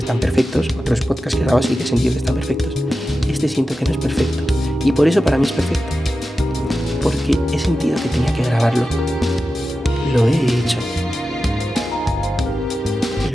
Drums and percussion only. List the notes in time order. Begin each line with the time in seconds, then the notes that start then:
0.07 closed hi-hat
0.22 kick, closed hi-hat
0.38 snare
0.54 closed hi-hat
0.69 kick, closed hi-hat
0.86 closed hi-hat
1.01 kick, closed hi-hat
1.17 closed hi-hat
1.33 kick, closed hi-hat
1.48 closed hi-hat
1.64 snare
1.80 snare, closed hi-hat
1.96 open hi-hat
2.12 closed hi-hat
2.27 kick, closed hi-hat
2.43 closed hi-hat
2.60 kick, closed hi-hat
2.76 closed hi-hat
2.91 snare
3.07 snare, closed hi-hat
3.23 kick, closed hi-hat
3.40 closed hi-hat
3.55 closed hi-hat
3.70 snare, closed hi-hat
3.86 kick, closed hi-hat
4.01 closed hi-hat
4.17 snare
4.33 closed hi-hat
4.49 kick, open hi-hat
4.64 closed hi-hat
4.81 closed hi-hat
4.96 closed hi-hat
5.12 closed hi-hat
5.27 kick, closed hi-hat
5.44 snare
5.59 snare, closed hi-hat
5.75 kick, closed hi-hat
5.91 closed hi-hat
6.06 kick, closed hi-hat
6.22 snare, closed hi-hat
6.38 kick, closed hi-hat
6.55 closed hi-hat
6.70 snare
6.86 snare, closed hi-hat
7.02 open hi-hat
7.17 snare, closed hi-hat
7.32 kick, closed hi-hat
7.48 closed hi-hat
7.65 kick, closed hi-hat
7.80 closed hi-hat
7.96 snare
8.12 snare, closed hi-hat
8.28 kick, closed hi-hat
8.44 closed hi-hat
8.60 closed hi-hat
8.75 closed hi-hat
8.91 closed hi-hat
9.07 closed hi-hat
9.22 snare
9.38 kick, closed hi-hat
9.55 open hi-hat
9.70 closed hi-hat
9.85 kick, crash
10.18 closed hi-hat
10.33 closed hi-hat
10.48 snare, closed hi-hat
10.65 snare
10.80 open hi-hat
10.97 closed hi-hat
11.13 closed hi-hat
11.44 kick, closed hi-hat
11.60 closed hi-hat
11.76 snare, closed hi-hat
12.07 kick, closed hi-hat
12.23 closed hi-hat
12.39 kick, closed hi-hat
12.70 closed hi-hat
12.86 closed hi-hat
13.02 snare, closed hi-hat
13.19 snare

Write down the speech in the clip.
están perfectos, otros podcasts que he grabado sí que he sentido que están perfectos, este siento que no es perfecto. Y por eso para mí es perfecto. Porque he sentido que tenía que grabarlo. Lo he hecho. Y lo